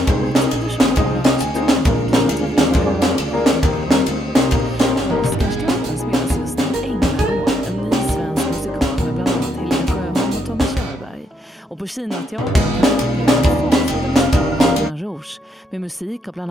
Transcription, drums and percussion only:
0.07 kick loud
0.07 ride bell medium
0.35 snare loud
0.35 ride bell medium
0.51 ride bell medium
0.80 snare loud
0.80 ride bell medium
0.96 kick loud
0.96 ride bell medium
1.24 snare loud
1.24 ride bell medium
1.40 ride bell medium
1.68 snare loud
1.68 ride bell medium
1.85 kick loud
1.85 ride bell medium
2.13 snare loud
2.13 ride bell medium
2.29 ride bell medium
2.58 snare loud
2.58 ride bell medium
2.73 kick loud
2.73 ride bell medium
3.02 snare loud
3.02 ride bell medium
3.18 ride bell medium
3.46 snare loud
3.46 ride bell medium
3.63 kick loud
3.63 ride bell medium
3.91 snare loud
3.91 ride bell medium
4.06 ride bell medium
4.35 snare loud
4.35 ride bell medium
4.51 kick loud
4.51 ride bell medium
4.79 snare loud
4.79 ride bell medium
4.96 snare medium
5.10 high tom medium
5.24 mid tom medium
5.32 floor tom loud
5.40 kick loud
5.40 crash medium
5.68 snare loud
5.68 closed hi-hat medium
5.84 closed hi-hat medium
6.13 snare loud
6.13 closed hi-hat medium
6.29 kick loud
6.29 closed hi-hat medium
6.57 snare medium
6.57 closed hi-hat medium
6.74 closed hi-hat medium
7.02 kick medium
7.02 snare medium
7.02 closed hi-hat medium
7.19 kick loud
7.19 closed hi-hat medium
7.47 snare loud
7.47 closed hi-hat medium
7.63 closed hi-hat medium
7.92 snare loud
7.92 closed hi-hat medium
8.08 kick medium
8.08 closed hi-hat medium
8.36 snare medium
8.36 closed hi-hat medium
8.53 closed hi-hat medium
8.81 kick medium
8.81 snare loud
8.81 closed hi-hat medium
8.98 kick loud
8.98 closed hi-hat medium
9.26 snare loud
9.26 closed hi-hat medium
9.42 closed hi-hat medium
9.71 snare loud
9.71 closed hi-hat medium
9.87 kick medium
9.87 closed hi-hat medium
10.15 snare medium
10.15 closed hi-hat medium
10.31 closed hi-hat medium
10.60 kick medium
10.60 snare medium
10.60 closed hi-hat medium
10.77 kick medium
10.77 crash medium
12.10 snare soft
12.38 mid tom medium
12.47 floor tom medium
12.55 kick loud
12.55 crash loud
12.83 snare loud
12.83 ride bell medium
12.99 ride bell medium
13.28 snare loud
13.28 ride bell medium
13.43 kick loud
13.43 ride bell medium
13.72 snare loud
13.72 ride bell medium
13.88 ride bell medium
14.16 snare loud
14.16 ride bell medium
14.33 kick loud
14.33 ride bell medium
14.60 snare loud
14.60 ride bell medium
14.76 ride bell medium

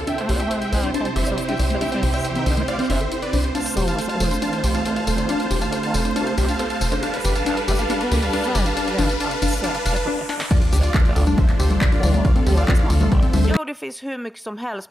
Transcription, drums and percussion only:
0.07 closed hi-hat medium
0.18 closed hi-hat medium
0.29 open hi-hat loud
0.40 closed hi-hat soft
0.51 closed hi-hat medium
0.62 closed hi-hat soft
0.73 open hi-hat loud
0.84 closed hi-hat soft
0.94 closed hi-hat medium
1.05 closed hi-hat soft
1.16 open hi-hat loud
1.27 closed hi-hat soft
1.38 closed hi-hat medium
1.49 closed hi-hat medium
1.59 open hi-hat loud
1.70 closed hi-hat soft
1.81 closed hi-hat medium
1.92 closed hi-hat soft
2.03 open hi-hat loud
2.14 closed hi-hat soft
2.25 closed hi-hat medium
2.35 closed hi-hat soft
2.46 open hi-hat loud
2.57 closed hi-hat soft
2.68 closed hi-hat medium
2.79 closed hi-hat soft
2.90 open hi-hat loud
3.01 closed hi-hat soft
3.12 closed hi-hat medium
3.22 closed hi-hat soft
3.33 open hi-hat loud
3.44 closed hi-hat soft
3.55 closed hi-hat medium
3.55 tambourine soft
3.66 closed hi-hat soft
3.77 open hi-hat loud
3.77 tambourine medium
3.88 closed hi-hat soft
3.88 tambourine soft
3.99 closed hi-hat medium
3.99 tambourine soft
4.09 closed hi-hat soft
4.20 open hi-hat loud
4.20 tambourine medium
4.31 closed hi-hat medium
4.31 tambourine soft
4.31 high conga medium
4.42 closed hi-hat medium
4.42 tambourine soft
4.53 closed hi-hat soft
4.64 open hi-hat loud
4.64 tambourine medium
4.75 closed hi-hat medium
4.75 tambourine soft
4.75 high conga medium
4.86 closed hi-hat medium
4.86 tambourine soft
4.96 closed hi-hat medium
5.07 open hi-hat loud
5.07 tambourine medium
5.07 high conga medium
5.18 closed hi-hat medium
5.18 tambourine soft
5.18 high conga medium
5.29 closed hi-hat medium
5.29 tambourine soft
5.40 closed hi-hat medium
5.51 open hi-hat loud
5.51 tambourine medium
5.62 closed hi-hat medium
5.62 tambourine soft
5.72 closed hi-hat medium
5.72 tambourine soft
5.83 closed hi-hat medium
5.94 open hi-hat loud
5.94 tambourine medium
6.05 closed hi-hat medium
6.05 tambourine soft
6.05 high conga medium
6.16 closed hi-hat medium
6.16 tambourine soft
6.27 closed hi-hat soft
6.38 open hi-hat loud
6.38 tambourine medium
6.38 high conga medium
6.49 closed hi-hat medium
6.49 tambourine soft
6.59 closed hi-hat medium
6.59 tambourine soft
6.70 closed hi-hat medium
6.81 open hi-hat loud
6.81 tambourine medium
6.92 closed hi-hat medium
6.92 tambourine soft
7.03 closed hi-hat medium
7.03 tambourine soft
7.14 closed hi-hat medium
7.25 open hi-hat loud
7.25 tambourine medium
7.35 closed hi-hat medium
7.35 tambourine soft
7.46 closed hi-hat medium
7.46 tambourine soft
7.57 closed hi-hat medium
7.68 open hi-hat loud
7.68 tambourine medium
7.79 closed hi-hat medium
7.79 tambourine soft
7.79 high conga medium
7.90 closed hi-hat medium
7.90 tambourine soft
8.01 closed hi-hat medium
8.12 open hi-hat loud
8.12 tambourine medium
8.23 closed hi-hat medium
8.23 tambourine soft
8.23 high conga medium
8.33 closed hi-hat medium
8.33 tambourine soft
8.44 closed hi-hat medium
8.55 open hi-hat loud
8.55 tambourine medium
8.55 high conga medium
8.66 closed hi-hat medium
8.66 tambourine soft
8.66 high conga medium
8.77 closed hi-hat medium
8.77 tambourine soft
8.88 closed hi-hat medium
8.98 open hi-hat loud
8.98 tambourine medium
9.09 closed hi-hat medium
9.09 tambourine soft
9.20 closed hi-hat medium
9.20 tambourine soft
9.31 closed hi-hat medium
9.42 open hi-hat loud
9.42 tambourine medium
9.53 closed hi-hat medium
9.53 tambourine soft
9.53 high conga medium
9.64 closed hi-hat medium
9.64 tambourine soft
9.75 closed hi-hat medium
9.86 open hi-hat loud
9.86 tambourine medium
9.86 high conga medium
9.96 closed hi-hat medium
9.96 tambourine soft
10.29 snare medium
10.40 snare medium
10.51 kick loud
10.51 closed hi-hat medium
10.51 crash loud
10.51 tambourine soft
10.62 closed hi-hat medium
10.73 open hi-hat loud
10.73 tambourine medium
10.83 closed hi-hat medium
10.83 tambourine soft
10.94 kick loud
10.94 clap loud
10.94 closed hi-hat medium
10.94 tambourine soft
11.05 closed hi-hat medium
11.16 open hi-hat loud
11.16 tambourine medium
11.27 closed hi-hat medium
11.27 tambourine soft
11.27 high conga medium
11.38 kick loud
11.38 closed hi-hat medium
11.38 tambourine soft
11.49 clap soft
11.49 closed hi-hat medium
11.60 open hi-hat loud
11.60 tambourine medium
11.70 closed hi-hat medium
11.70 tambourine soft
11.70 high conga medium
11.81 kick loud
11.81 clap loud
11.81 closed hi-hat medium
11.81 tambourine soft
11.92 closed hi-hat medium
12.03 open hi-hat loud
12.03 tambourine medium
12.03 high conga medium
12.14 closed hi-hat medium
12.14 tambourine soft
12.14 high conga medium
12.25 kick loud
12.25 closed hi-hat medium
12.25 tambourine soft
12.36 closed hi-hat medium
12.47 open hi-hat loud
12.47 tambourine medium
12.57 closed hi-hat medium
12.57 tambourine soft
12.68 kick loud
12.68 clap loud
12.68 closed hi-hat medium
12.68 tambourine soft
12.79 closed hi-hat medium
12.90 open hi-hat loud
12.90 tambourine medium
13.01 closed hi-hat medium
13.01 tambourine soft
13.01 high conga medium
13.12 kick loud
13.12 closed hi-hat medium
13.12 tambourine soft
13.23 closed hi-hat medium
13.33 open hi-hat loud
13.33 tambourine medium
13.33 high conga medium
13.44 closed hi-hat medium
13.44 tambourine soft

